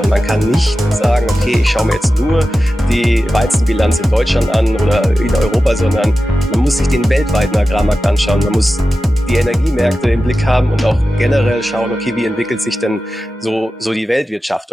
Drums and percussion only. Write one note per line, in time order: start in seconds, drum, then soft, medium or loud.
0.04 kick loud
0.04 closed hi-hat medium
0.16 closed hi-hat soft
0.29 closed hi-hat medium
0.29 mid tom medium
0.29 open hi-hat loud
0.41 closed hi-hat soft
0.54 kick loud
0.54 snare loud
0.54 closed hi-hat medium
0.66 closed hi-hat soft
0.79 closed hi-hat medium
0.79 open hi-hat loud
0.91 closed hi-hat soft
1.04 kick loud
1.04 closed hi-hat medium
1.16 closed hi-hat soft
1.28 snare soft
1.28 open hi-hat medium
1.28 open hi-hat loud
1.35 closed hi-hat soft
1.41 closed hi-hat soft
1.53 kick loud
1.53 snare loud
1.53 closed hi-hat medium
1.66 closed hi-hat soft
1.79 closed hi-hat medium
1.79 open hi-hat loud
1.91 closed hi-hat soft
1.91 open hi-hat medium
2.04 kick loud
2.04 closed hi-hat medium
2.16 closed hi-hat soft
2.41 closed hi-hat soft
2.54 kick loud
2.54 closed hi-hat medium
2.66 closed hi-hat soft
2.79 closed hi-hat soft
2.91 closed hi-hat soft
3.04 kick loud
3.04 closed hi-hat medium
3.16 closed hi-hat soft
3.29 closed hi-hat soft
3.35 closed hi-hat soft
3.41 closed hi-hat soft
3.54 kick loud
3.54 closed hi-hat medium
3.66 closed hi-hat soft
3.79 closed hi-hat soft
3.91 closed hi-hat soft
4.04 kick loud
4.04 closed hi-hat medium
4.16 closed hi-hat soft
4.41 closed hi-hat soft
4.54 kick loud
4.54 closed hi-hat medium
4.66 closed hi-hat soft
4.79 closed hi-hat soft
4.91 closed hi-hat soft
5.04 kick loud
5.04 closed hi-hat medium
5.16 closed hi-hat soft
5.29 closed hi-hat soft
5.35 closed hi-hat soft
5.41 closed hi-hat soft
5.54 kick loud
5.54 closed hi-hat medium
5.66 closed hi-hat soft
5.79 closed hi-hat soft
5.91 closed hi-hat soft
6.04 kick loud
6.04 closed hi-hat medium
6.16 closed hi-hat soft
6.41 closed hi-hat soft
6.54 kick loud
6.54 closed hi-hat medium
6.66 closed hi-hat soft
6.79 closed hi-hat soft
6.91 closed hi-hat soft
7.04 kick loud
7.04 closed hi-hat medium
7.16 closed hi-hat soft
7.29 closed hi-hat soft
7.35 closed hi-hat medium
7.41 closed hi-hat soft
7.54 kick loud
7.54 closed hi-hat medium
7.66 closed hi-hat soft
7.79 closed hi-hat soft
7.91 closed hi-hat soft
8.04 kick loud
8.04 closed hi-hat medium
8.16 closed hi-hat soft
8.29 closed hi-hat soft
8.41 closed hi-hat soft
8.54 kick loud
8.54 closed hi-hat medium
8.66 closed hi-hat soft
8.79 closed hi-hat soft
8.91 closed hi-hat soft
9.04 kick loud
9.04 closed hi-hat medium
9.16 closed hi-hat soft
9.29 closed hi-hat soft
9.35 closed hi-hat medium
9.41 closed hi-hat soft
9.54 kick loud
9.54 closed hi-hat medium
9.66 closed hi-hat soft
9.79 closed hi-hat soft
9.91 closed hi-hat soft
10.04 kick loud
10.79 snare medium
10.91 kick medium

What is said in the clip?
Und man kann nicht sagen, okay, ich schaue mir jetzt nur die Weizenbilanz in Deutschland an oder in Europa, sondern man muss sich den weltweiten Agrarmarkt anschauen. Man muss die Energiemärkte im Blick haben und auch generell schauen, okay, wie entwickelt sich denn so, so die Weltwirtschaft?